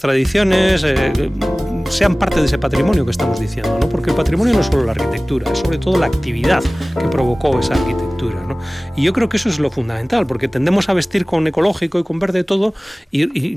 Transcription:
0.25 fingered electric bass F1, kick, closed hi-hat
0.52 upright piano A3 E4 F4 C5, cross-stick, closed hi-hat
0.69 fingered electric bass E1, kick, closed hi-hat
0.96 upright piano A3 E4 F4 G4, kick, cross-stick, closed hi-hat
1.15 fingered electric bass G1, kick, closed hi-hat
1.41 upright piano A3 E4 F4 C5, cross-stick, closed hi-hat
1.59 fingered electric bass F1, upright piano A4 F5, closed hi-hat
1.86 upright piano E4 C5, cross-stick, closed hi-hat
2.03 fingered electric bass A#1, upright piano A#2, kick, closed hi-hat
2.30 upright piano A#3 C#4 F4 C5, cross-stick, closed hi-hat
2.48 fingered electric bass C2, kick, closed hi-hat
2.75 upright piano A#3 C#4 F4 C5, kick, cross-stick, closed hi-hat
2.93 fingered electric bass F2, kick, closed hi-hat
3.19 upright piano A#3 C#4 F4 A4, cross-stick, closed hi-hat
3.37 fingered electric bass A1, closed hi-hat
3.63 upright piano A#3 C#4 F4 C#5, cross-stick, closed hi-hat
3.81 fingered electric bass A#1, upright piano A#2, kick, closed hi-hat
4.08 upright piano G3 D4 F4 A#4, cross-stick, closed hi-hat
4.25 fingered electric bass D2, kick, closed hi-hat
4.53 fingered electric bass C2, upright piano G3 D4 F4 G4, kick, cross-stick, closed hi-hat
4.72 fingered electric bass D2, kick, closed hi-hat
4.99 upright piano G3 D4 F4 A#4, cross-stick, closed hi-hat
5.17 fingered electric bass B1, closed hi-hat
5.45 upright piano G3 D4 F4 A#4, cross-stick, closed hi-hat
5.65 fingered electric bass C2, upright piano C3, kick, closed hi-hat
5.93 upright piano G3 C4 E4 A#4, cross-stick, closed hi-hat
6.13 fingered electric bass D2, kick, closed hi-hat
6.44 upright piano G3 C4 E4 A#4, kick, cross-stick, closed hi-hat
6.64 fingered electric bass E2, kick, snare
6.80 snare
6.96 upright piano G3 C4 E4 A#4 E5
7.07 high tom
7.18 fingered electric bass E1, upright piano G5, mid tom
7.51 upright piano G3 C4 E4 A#4 A5, floor tom
7.64 floor tom
7.72 fingered electric bass F1, upright piano F2 F3 C4 E4, kick, snare
7.77 upright piano A4

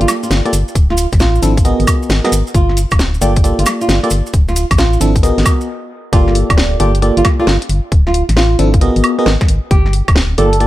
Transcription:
Already playing: fm electric piano A#3 F4 G4 A4 D5
0.01 fm bass G1, nylon-string guitar F4, closed hi-hat
0.08 snare, open hi-hat, high woodblock, maracas
0.23 nylon-string guitar F4, maracas
0.31 fm bass G1, snare, maracas
0.46 fm electric piano A#3 F4 G4 A4 D5, closed hi-hat
0.53 fm bass G1, open hi-hat, maracas
0.68 maracas
0.75 fm bass D1, kick, closed hi-hat, maracas
0.90 nylon-string guitar F4, snare
0.97 open hi-hat, maracas
1.12 fm bass A1, kick, snare, closed hi-hat, maracas
1.19 nylon-string guitar F4, snare, maracas
1.35 maracas
1.42 fm bass G#1, fm electric piano F3 C4 D4 E4 A4, open hi-hat, maracas
1.57 kick, closed hi-hat, maracas
1.65 fm electric piano B3 F#4 G#4 A#4 D#5, closed hi-hat, maracas
1.80 fm bass G#1, open hi-hat
1.87 kick, open hi-hat, high woodblock, maracas
2.03 maracas
2.10 fm bass G#1, snare, maracas
2.24 fm electric piano B3 F#4 G#4 A#4 D#5, snare, closed hi-hat
2.32 fm bass G#1, open hi-hat, maracas
2.47 maracas
2.54 fm bass G1, nylon-string guitar F4, kick, closed hi-hat, maracas
2.69 snare
2.77 open hi-hat, maracas
2.91 fm bass D1, kick, snare, closed hi-hat, high woodblock, maracas
2.99 snare, maracas
3.14 maracas
3.21 fm bass G1, fm electric piano A#3 F4 G4 A4 D5, nylon-string guitar G4, open hi-hat, maracas
3.36 kick, closed hi-hat, maracas
3.44 fm electric piano A#3 F4 G4 A4 D5, closed hi-hat, maracas
3.59 fm bass G1, nylon-string guitar F4, closed hi-hat
3.66 snare, open hi-hat, high woodblock, maracas
3.81 nylon-string guitar F4, maracas
3.89 fm bass G1, snare, maracas
4.04 fm electric piano A#3 F4 G4 A4 D5, closed hi-hat
4.10 fm bass G1, open hi-hat, maracas
4.26 maracas
4.34 fm bass D1, kick, closed hi-hat, maracas
4.48 nylon-string guitar F4, snare, maracas
4.56 open hi-hat, maracas
4.71 fm bass A1, kick, snare, closed hi-hat, high woodblock, maracas
4.78 nylon-string guitar F4, snare, closed hi-hat, maracas
4.93 maracas
5.01 fm bass G#1, fm electric piano F3 C4 D4 E4 A4, open hi-hat, maracas
5.16 kick, closed hi-hat, maracas
5.23 fm electric piano B3 F#4 G#4 A#4 D#5, closed hi-hat, maracas
5.38 fm bass G#1, snare, open hi-hat
5.46 kick, open hi-hat, high woodblock, maracas
5.61 maracas
6.13 fm bass G1, fm electric piano A#3 F4 G4 A4 D5, nylon-string guitar F4, kick, closed hi-hat
6.28 snare
6.35 open hi-hat
6.50 fm bass D1, kick, snare, closed hi-hat, high woodblock
6.58 snare
6.80 fm bass G1, fm electric piano A#3 F4 G4 A4 D5, nylon-string guitar G4, open hi-hat
6.95 closed hi-hat
7.02 fm electric piano A#3 F4 G4 A4 D5, closed hi-hat
7.17 fm bass G1, nylon-string guitar F4, closed hi-hat
7.25 kick, snare, open hi-hat, high woodblock
7.39 fm electric piano A#3 F4 G4 A4 D5, nylon-string guitar F4
7.47 fm bass G1, snare
7.62 closed hi-hat
7.69 fm bass G1, open hi-hat
7.92 fm bass D1, kick, closed hi-hat
8.07 nylon-string guitar F4, snare
8.14 open hi-hat
8.29 fm bass A1, snare, closed hi-hat
8.36 nylon-string guitar F4, snare
8.59 fm bass G#1, fm electric piano F3 C4 D4 E4 A4, open hi-hat
8.74 kick, closed hi-hat
8.81 fm electric piano B3 F#4 G#4 A#4 D#5, closed hi-hat
8.96 fm bass G#1, open hi-hat
9.04 open hi-hat, high woodblock
9.19 fm electric piano B3 F#4 G#4 A#4 D#5
9.26 fm bass G#1, snare
9.41 kick, snare, closed hi-hat
9.48 fm bass G#1, open hi-hat
9.71 fm bass G1, nylon-string guitar G4, kick, closed hi-hat
9.86 snare
9.93 open hi-hat
10.08 fm bass D1, kick, snare, closed hi-hat, high woodblock
10.16 snare
10.38 fm bass G1, fm electric piano A#3 F4 G4 A4 D5, nylon-string guitar A4, open hi-hat
10.53 closed hi-hat
10.60 fm electric piano A#3 F4 G4 A4 D5, closed hi-hat

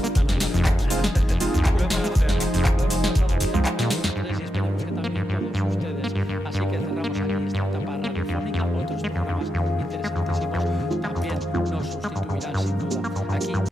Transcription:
Already playing: analog synth pad G3 F4 A#4, ambient pad D4 G4 A#4
0.04 acid bass A#3, cabasa
0.15 sub bass F1, acid bass F2, analog synth pad F3 D#4 G#4, ambient pad D#4, kick, closed hi-hat, cabasa
0.29 acid bass F2, snare, closed hi-hat, cabasa
0.36 ambient pad C5
0.40 snare, open hi-hat, cabasa
0.46 ambient pad G#4
0.54 sub bass F1, acid bass F2, cabasa
0.65 kick, clap, closed hi-hat, cabasa
0.79 sub bass F1, acid bass F3, closed hi-hat, cabasa
0.90 synth stab G#3 C4 D#4 F4, open hi-hat, cabasa
1.04 acid bass G#3, snare, closed hi-hat, cabasa
1.15 sub bass F1, acid bass F2, kick, closed hi-hat, cabasa
1.29 acid bass F2, closed hi-hat, cabasa
1.40 synth stab G#3 C4 D#4 F4, open hi-hat, cabasa
1.54 sub bass C2, acid bass F2, cabasa
1.65 kick, clap, closed hi-hat, cabasa
1.79 acid bass F3, closed hi-hat, cabasa
1.90 sub bass F1, snare, open hi-hat, cabasa
2.04 acid bass G#3, cabasa
2.15 sub bass F1, acid bass F2, kick, closed hi-hat, cabasa
2.29 acid bass F2, snare, closed hi-hat, cabasa
2.40 clap, open hi-hat, cabasa
2.54 sub bass F1, acid bass F2, open hi-hat, cabasa
2.65 kick, clap, closed hi-hat, cabasa
2.79 sub bass F1, acid bass F3, closed hi-hat, cabasa
2.90 open hi-hat, cabasa
3.04 acid bass G#3, snare, cabasa
3.15 sub bass F1, acid bass F2, kick, closed hi-hat, cabasa
3.29 acid bass F2, closed hi-hat, cabasa
3.40 acid bass F2, open hi-hat, cabasa
3.54 sub bass C2, acid bass F2, synth stab G#3 C4 D#4 F4, cabasa
3.65 clap, closed hi-hat, cabasa
3.79 acid bass A#2, snare, closed hi-hat, cabasa
3.90 acid bass F3, snare, open hi-hat, cabasa
4.04 acid bass F2, snare, closed hi-hat, cabasa
4.15 analog synth pad G2 F3 A#4, acid bass G2, ambient pad D4
4.22 ambient pad G4
4.29 acid bass G2, ambient pad F5, cabasa
4.53 acid bass G2, ambient pad A#4
4.66 cabasa
4.79 acid bass G3
4.90 synth stab A#3 D4 F4 G4, cabasa
5.04 acid bass A#3
5.15 acid bass G2
5.29 acid bass G2
5.40 synth stab A#3 D4 F4 G4, cabasa
5.54 acid bass G2
5.66 cabasa
5.79 acid bass G3
5.91 cabasa
6.04 acid bass A#3
6.15 acid bass G2, analog synth pad G3
6.29 acid bass G2
6.41 cabasa
6.54 acid bass G2
6.66 cabasa
6.79 acid bass G3, cabasa
6.90 synth stab A#3 D4 F4 G4, cabasa
7.04 acid bass A#3
7.15 acid bass G2, cabasa
7.29 acid bass G2
7.41 cabasa
7.54 acid bass G2
7.66 cabasa
7.79 acid bass G3, cabasa
7.91 cabasa
8.04 acid bass A#3
8.15 acid bass F2, analog synth pad F2 D#3 G#4, ambient pad D#4, cabasa
8.29 acid bass F2, cabasa
8.39 ambient pad C5, cabasa
8.43 ambient pad G#4
8.54 acid bass F2, cabasa
8.66 cabasa
8.79 acid bass F3, cabasa
8.90 synth stab G#3 C4 D#4 F4, cabasa
9.04 acid bass G#3, cabasa
9.15 acid bass F2, cabasa
9.29 acid bass F2, cabasa
9.40 synth stab G#3 C4 D#4 F4, cabasa
9.54 acid bass F2, cabasa
9.66 cabasa
9.79 acid bass F3, cabasa
9.91 cabasa
10.04 acid bass G#3, cabasa
10.15 acid bass F2, cabasa
10.29 acid bass F2, cabasa
10.41 cabasa
10.54 acid bass F2, cabasa
10.66 cabasa
10.79 acid bass F3, cabasa
10.90 synth stab G#3 C4 D#4 F4, cabasa
11.04 acid bass G#3, cabasa
11.15 acid bass F2, cabasa
11.29 acid bass F2, cabasa
11.41 cabasa
11.54 acid bass F2, synth stab G#3 C4 D#4 F4, cabasa
11.66 cabasa
11.79 acid bass F3, cabasa
11.91 cabasa
12.04 acid bass G#3, cabasa
12.15 acid bass G2, analog synth pad G2 F3 A#4, ambient pad D4, cabasa
12.29 acid bass G2, cabasa
12.41 cabasa
12.54 acid bass G2, ambient pad G4, cabasa
12.66 ambient pad A#4, cabasa
12.79 acid bass G3, cabasa
12.90 synth stab A#3 D4 F4 G4, cabasa
13.04 acid bass A#3, cabasa
13.15 acid bass G2, cabasa
13.29 acid bass G2, cabasa
13.40 synth stab A#3 D4 F4 G4, cabasa
13.54 acid bass G2, cabasa

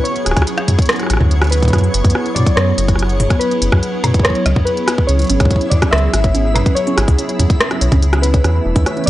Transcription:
Already playing: analog synth pad F#3 B3 E4 G#4, synth texture C#4 C#5
0.04 synth keys C#5, closed hi-hat
0.16 closed hi-hat
0.25 analog synth bass D1, synth keys G#4, cross-stick, closed hi-hat
0.31 cross-stick
0.37 analog synth bass D2, kick, cross-stick, closed hi-hat
0.42 cross-stick
0.47 closed hi-hat
0.58 cross-stick, closed hi-hat
0.68 analog synth bass F#2, closed hi-hat, mid tom
0.79 kick, closed hi-hat
0.82 closed hi-hat
0.86 cross-stick, closed hi-hat
0.89 closed hi-hat
0.92 closed hi-hat
0.96 cross-stick, closed hi-hat
0.99 cross-stick, closed hi-hat
1.06 cross-stick
1.10 analog synth bass A1, cross-stick, closed hi-hat
1.13 cross-stick
1.17 analog synth bass D2, cross-stick, mid tom
1.31 closed hi-hat
1.42 cross-stick, closed hi-hat
1.44 closed hi-hat
1.47 closed hi-hat
1.50 synth keys B4, closed hi-hat
1.52 closed hi-hat
1.55 closed hi-hat
1.57 closed hi-hat
1.60 kick, closed hi-hat
1.63 kick, closed hi-hat
1.68 kick, closed hi-hat
1.70 analog synth bass F#2, kick
1.73 kick, cross-stick, closed hi-hat
1.76 kick
1.78 kick, closed hi-hat
1.81 kick, closed hi-hat
1.94 analog synth bass F#1, closed hi-hat
2.04 analog synth bass F#2, kick, closed hi-hat
2.10 closed hi-hat
2.15 cross-stick
2.26 closed hi-hat
2.35 analog synth bass B2, synth keys D5, closed hi-hat, mid tom
2.46 kick, closed hi-hat
2.56 analog synth bass F#2, synth keys C#5, cross-stick, closed hi-hat
2.78 analog synth bass F#1, closed hi-hat
2.88 kick, cross-stick, closed hi-hat
2.96 cross-stick, closed hi-hat
3.03 cross-stick
3.09 closed hi-hat
3.20 closed hi-hat, mid tom
3.30 kick, cross-stick, closed hi-hat
3.39 synth keys B4, closed hi-hat
3.51 closed hi-hat
3.62 analog synth bass F#1, closed hi-hat
3.72 analog synth bass F#2, kick, cross-stick
3.83 closed hi-hat
4.04 analog synth bass B2, cross-stick, closed hi-hat, mid tom
4.14 kick, closed hi-hat
4.20 synth keys C#5, kick
4.25 kick, cross-stick, closed hi-hat
4.30 kick
4.35 closed hi-hat
4.46 analog synth bass C#2, cross-stick, closed hi-hat
4.56 kick, mid tom
4.65 synth keys B4, closed hi-hat
4.77 closed hi-hat
4.86 synth keys B4, cross-stick, closed hi-hat
4.98 kick
5.07 analog synth bass C#2, synth pluck C#4, synth texture E4 E5, synth keys C#5, closed hi-hat
5.19 synth pluck C#5, closed hi-hat
5.22 closed hi-hat
5.24 closed hi-hat
5.27 closed hi-hat
5.30 analog synth bass G#1, synth pluck C#4, closed hi-hat
5.40 analog synth bass C#2, synth pluck C#4, kick, cross-stick, closed hi-hat
5.45 kick
5.51 synth pluck C#4, kick, closed hi-hat
5.56 kick
5.61 synth pluck C#4, closed hi-hat
5.70 analog synth bass E2, synth pluck C#5, synth keys D5, closed hi-hat, mid tom
5.82 synth pluck C#4, kick, cross-stick, closed hi-hat
5.91 analog synth bass C#2, synth keys E5, cross-stick, closed hi-hat
5.98 closed hi-hat
6.03 synth pluck C#4
6.14 analog synth bass G#1, synth pluck C#4, cross-stick, closed hi-hat
6.24 synth pluck C#5, kick, closed hi-hat
6.34 synth pluck C#4, closed hi-hat
6.45 synth pluck C#4
6.54 synth pluck C#4, synth keys B4, cross-stick, closed hi-hat, mid tom
6.66 synth pluck C#4, kick, closed hi-hat
6.75 synth keys C#5, synth pluck C#5, closed hi-hat
6.87 synth pluck C#4, closed hi-hat
6.96 analog synth bass G#1, synth pluck C#4, synth keys G#4, cross-stick, closed hi-hat
7.08 analog synth bass C#2, synth pluck C#4, kick, closed hi-hat
7.19 synth pluck C#4, closed hi-hat
7.29 synth pluck C#5, closed hi-hat
7.39 analog synth bass E2, synth pluck C#4, closed hi-hat, mid tom
7.50 synth pluck C#4, kick, closed hi-hat
7.60 synth pluck C#4, cross-stick, closed hi-hat
7.71 synth pluck C#4, cross-stick, closed hi-hat
7.81 analog synth bass B1, synth pluck C#5, closed hi-hat
7.92 analog synth bass C#2, synth pluck C#4, kick, closed hi-hat, mid tom
8.02 synth pluck C#4, closed hi-hat
8.13 synth pluck C#4, cross-stick, closed hi-hat
8.22 synth pluck C#4, synth keys B4, closed hi-hat
8.34 synth pluck C#5, kick, closed hi-hat
8.44 analog synth bass E2, analog synth pad E3, synth pluck C#4, cross-stick, closed hi-hat
8.55 analog synth pad A3, synth pluck C#4
8.65 analog synth bass E1, synth pluck D4
8.76 analog synth bass E2, synth pluck C#4, kick, closed hi-hat
8.86 synth pluck C#5, cross-stick, closed hi-hat
8.97 synth pluck C#4, closed hi-hat
9.04 synth keys D5, closed hi-hat

